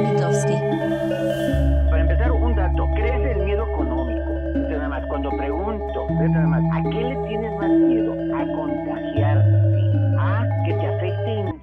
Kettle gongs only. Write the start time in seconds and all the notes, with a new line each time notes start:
Already playing: C#3
0.71 D4
1.48 C#4
1.53 C#2
2.25 D4
3.80 D4
4.55 C#4
5.32 D4
6.09 E3
6.86 D4
7.61 E4
8.39 D4
9.17 G#2
9.94 D4
10.70 G#4
11.48 D4